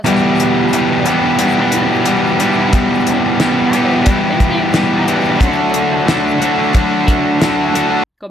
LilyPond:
<<
  \new Staff \with { instrumentName = "Steel-string acoustic guitar" } { \time 4/4 \key e \minor \tempo 4 = 90 <e, b, e g b e'>2 <e g b e'>4 <e g b e'>4 | <e, b, e g b e'>4. <e g b e'>8 <e g b e'>4 <e g b e'>4 | <d fis a d' e'>2 <fis a d' e'>4 <fis a d' e'>4 | }
  \new Staff \with { instrumentName = "Distorted electric guitar" } { \clef bass \time 4/4 \key e \minor <e, b, e g b e'>4 <e, b, e g b e'>8 <e, b, e g b e'>8 <e, b, e g b e'>4 <e, b, e g b e'>8 <e, b, e g b e'>8 | <e, b, e g b e'>4 <e, b, e g b e'>8 <e, b, e g b e'>8 <e, b, e g b e'>4 <e, b, e g b e'>8 <e, b, e g b e'>8 | <d a d' fis'>4 <d a d' fis'>8 <d a d' fis'>8 <d a d' fis'>4 <d a d' fis'>8 <d a d' fis'>8 | }
  \new Staff \with { instrumentName = "Overdriven electric guitar" } { \clef bass \time 4/4 \key e \minor <e, b, e g b g'>4 <e, b, e g b g'>8 <e, b, e g b g'>8 <e, b, e g b g'>4 <e, b, e g b g'>8 <e, b, e g b g'>8 | <e, b, e g b g'>4 <e, b, e g b g'>8 <e, b, e g b g'>8 <e, b, e g b g'>4 <e, b, e g b g'>8 <e, b, e g b g'>8 | <d a d' fis'>4 <d a d' fis'>8 <d a d' fis'>8 <d a d' fis'>4 <d a d' fis'>8 <d a d' fis'>8 | }
  \new DrumStaff \with { instrumentName = "Drums" } \drummode { \time 4/4 hh8 hh8 hh8 hh8 hh8 hh8 hh8 hh8 | <hh bd>8 hh8 <hh sn>8 hh8 <hh bd>8 <hh bd>8 <hh sn>8 hh8 | <hh bd>8 hh8 <hh sn>8 hh8 <hh bd>8 <hh bd>8 <hh sn>8 hh8 | }
>>